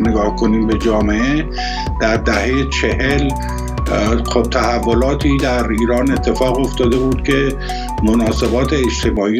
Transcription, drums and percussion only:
0.05 kick loud
0.72 kick medium
0.81 snare loud
1.01 kick loud
1.86 kick loud
2.15 kick loud
2.34 snare loud
2.92 kick medium
3.11 kick loud
3.11 closed hi-hat medium
3.30 closed hi-hat medium
3.36 closed hi-hat medium
3.42 closed hi-hat soft
3.49 closed hi-hat soft
3.58 closed hi-hat medium
3.68 closed hi-hat medium
3.78 kick medium
3.87 snare loud
3.87 closed hi-hat medium
4.06 kick loud
4.06 closed hi-hat medium
4.25 closed hi-hat loud
4.44 closed hi-hat medium
4.64 closed hi-hat medium
4.83 closed hi-hat medium
4.92 kick loud
5.02 closed hi-hat medium
5.21 kick loud
5.21 closed hi-hat medium
5.40 snare loud
5.40 closed hi-hat medium
5.59 closed hi-hat medium
5.78 closed hi-hat loud
5.97 closed hi-hat soft
5.97 open hi-hat medium
6.07 closed hi-hat medium
6.16 kick loud
6.16 closed hi-hat medium
6.35 closed hi-hat medium
6.42 closed hi-hat medium
6.48 closed hi-hat soft
6.55 closed hi-hat soft
6.64 closed hi-hat medium
6.74 closed hi-hat medium
6.83 kick medium
6.93 snare loud
6.93 closed hi-hat medium
7.12 kick medium
7.12 closed hi-hat medium
7.31 closed hi-hat loud
7.50 closed hi-hat medium
7.69 closed hi-hat medium
7.89 closed hi-hat medium
7.98 kick loud
8.07 closed hi-hat medium
8.14 closed hi-hat medium
8.20 closed hi-hat soft
8.27 kick medium
8.27 closed hi-hat soft
8.31 closed hi-hat medium
8.36 closed hi-hat medium
8.41 closed hi-hat medium
8.46 snare loud
8.46 closed hi-hat medium
8.65 closed hi-hat medium
8.84 closed hi-hat loud
9.03 kick loud
9.03 closed hi-hat medium

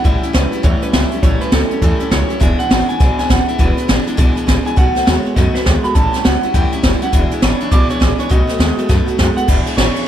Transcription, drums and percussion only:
0.05 kick loud
0.05 closed hi-hat medium
0.23 closed hi-hat medium
0.34 snare loud
0.34 closed hi-hat medium
0.53 closed hi-hat medium
0.64 kick loud
0.64 closed hi-hat medium
0.82 closed hi-hat medium
0.93 kick medium
0.93 snare loud
0.93 closed hi-hat medium
1.12 closed hi-hat medium
1.23 kick loud
1.23 closed hi-hat medium
1.41 closed hi-hat medium
1.52 snare loud
1.52 closed hi-hat medium
1.71 closed hi-hat medium
1.82 kick loud
1.82 closed hi-hat medium
2.00 closed hi-hat medium
2.11 kick medium
2.11 snare loud
2.11 closed hi-hat medium
2.30 closed hi-hat medium
2.41 kick loud
2.41 closed hi-hat medium
2.60 closed hi-hat medium
2.71 snare loud
2.71 closed hi-hat medium
2.89 closed hi-hat medium
3.00 kick loud
3.00 snare soft
3.00 closed hi-hat medium
3.19 snare soft
3.19 closed hi-hat medium
3.30 kick medium
3.30 snare loud
3.30 closed hi-hat medium
3.49 closed hi-hat medium
3.59 kick loud
3.59 closed hi-hat medium
3.78 closed hi-hat medium
3.89 snare loud
3.89 closed hi-hat medium
4.07 closed hi-hat medium
4.18 kick loud
4.18 closed hi-hat medium
4.37 closed hi-hat medium
4.48 kick medium
4.48 snare loud
4.48 closed hi-hat medium
4.67 closed hi-hat medium
4.77 kick loud
4.77 closed hi-hat medium
4.96 snare soft
4.96 closed hi-hat medium
5.07 snare loud
5.07 closed hi-hat medium
5.26 closed hi-hat soft
5.37 kick loud
5.37 snare soft
5.37 closed hi-hat medium
5.55 snare soft
5.55 closed hi-hat medium
5.66 kick medium
5.66 snare loud
5.66 closed hi-hat medium
5.84 closed hi-hat medium
5.95 kick loud
5.95 closed hi-hat medium
6.14 snare soft
6.14 closed hi-hat medium
6.25 snare loud
6.25 closed hi-hat medium
6.43 closed hi-hat medium
6.54 kick loud
6.54 closed hi-hat medium
6.72 closed hi-hat medium
6.83 kick medium
6.83 snare loud
6.83 closed hi-hat medium
7.02 closed hi-hat medium
7.13 kick loud
7.13 closed hi-hat medium
7.31 closed hi-hat medium
7.42 snare loud
7.42 closed hi-hat medium
7.60 closed hi-hat medium
7.71 kick loud
7.71 closed hi-hat medium
7.90 closed hi-hat medium
8.01 kick medium
8.01 snare loud
8.01 closed hi-hat medium
8.20 closed hi-hat medium
8.31 kick loud
8.31 closed hi-hat medium
8.49 snare soft
8.49 closed hi-hat medium
8.60 snare loud
8.60 closed hi-hat medium
8.78 closed hi-hat medium
8.89 kick loud
8.89 snare soft
8.89 closed hi-hat medium
9.08 closed hi-hat medium
9.19 kick medium
9.19 snare loud
9.19 closed hi-hat medium
9.37 closed hi-hat medium
9.48 kick loud
9.48 crash loud
9.67 ride medium
9.78 snare loud
9.78 ride medium
9.96 ride medium

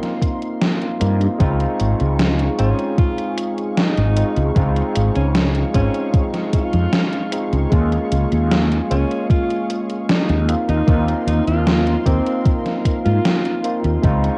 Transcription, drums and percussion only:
0.03 snare soft
0.03 closed hi-hat soft
0.22 kick medium
0.22 closed hi-hat medium
0.42 closed hi-hat soft
0.62 snare loud
0.62 closed hi-hat medium
0.82 closed hi-hat soft
1.01 closed hi-hat medium
1.21 closed hi-hat soft
1.40 kick loud
1.40 closed hi-hat medium
1.60 closed hi-hat soft
1.80 closed hi-hat loud
2.00 closed hi-hat soft
2.19 snare loud
2.19 closed hi-hat medium
2.39 closed hi-hat soft
2.59 closed hi-hat loud
2.79 closed hi-hat soft
2.98 kick loud
2.98 closed hi-hat medium
3.18 closed hi-hat soft
3.38 closed hi-hat medium
3.58 closed hi-hat soft
3.77 snare loud
3.77 closed hi-hat medium
3.97 closed hi-hat soft
4.17 closed hi-hat medium
4.36 closed hi-hat soft
4.56 kick loud
4.56 closed hi-hat medium
4.76 closed hi-hat soft
4.95 closed hi-hat loud
5.15 closed hi-hat soft
5.35 snare loud
5.35 closed hi-hat medium
5.55 closed hi-hat soft
5.74 kick medium
5.74 closed hi-hat loud
5.94 closed hi-hat soft
6.14 kick loud
6.14 closed hi-hat medium
6.34 snare soft
6.34 closed hi-hat soft
6.53 kick medium
6.53 closed hi-hat loud
6.73 closed hi-hat soft
6.93 snare loud
6.93 closed hi-hat medium
7.13 closed hi-hat soft
7.32 closed hi-hat loud
7.53 closed hi-hat soft
7.72 kick loud
7.72 closed hi-hat medium
7.92 closed hi-hat soft
8.12 closed hi-hat loud
8.32 closed hi-hat soft
8.52 snare loud
8.52 closed hi-hat medium
8.72 closed hi-hat soft
8.91 closed hi-hat loud
9.11 closed hi-hat soft
9.30 kick loud
9.30 closed hi-hat medium
9.50 closed hi-hat soft
9.70 closed hi-hat loud
9.90 closed hi-hat soft
10.09 snare loud
10.09 closed hi-hat medium
10.29 closed hi-hat soft
10.49 closed hi-hat medium
10.69 closed hi-hat soft
10.88 kick loud
10.88 closed hi-hat medium
11.08 closed hi-hat soft
11.28 closed hi-hat loud
11.48 closed hi-hat soft
11.67 snare loud
11.67 closed hi-hat medium
11.87 closed hi-hat soft
12.06 kick medium
12.06 closed hi-hat medium
12.27 closed hi-hat soft
12.46 kick loud
12.46 closed hi-hat medium
12.66 snare soft
12.66 closed hi-hat soft
12.85 kick medium
12.85 closed hi-hat medium
13.05 closed hi-hat soft
13.25 snare loud
13.25 closed hi-hat medium
13.45 closed hi-hat soft
13.64 closed hi-hat medium
13.84 closed hi-hat soft
14.03 kick loud
14.03 closed hi-hat medium
14.24 closed hi-hat soft

